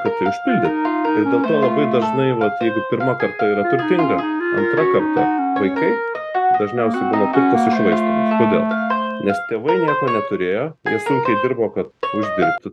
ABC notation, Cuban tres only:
X:1
M:4/4
L:1/8
Q:1/4=153
K:Fphr
V:1 name="Cuban tres"
B f2 B F B2 c | F2 =A2 f c2 f | A f2 A F A2 B | D2 G2 d B2 e |
G e2 G E G2 c | F2 =A2 f c2 f | z B c d z3 A | B c z3 d e f |]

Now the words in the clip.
kad tai užpildyt. Ir dėl to labai dažnai vat jeigu pirma karta yra turtinga antra karta vaikai dažniausiai būna turtas iššvaistomas. Kodėl? Nes tėvai nieko neturėjo jie sunkiai dirbo kad uždirbti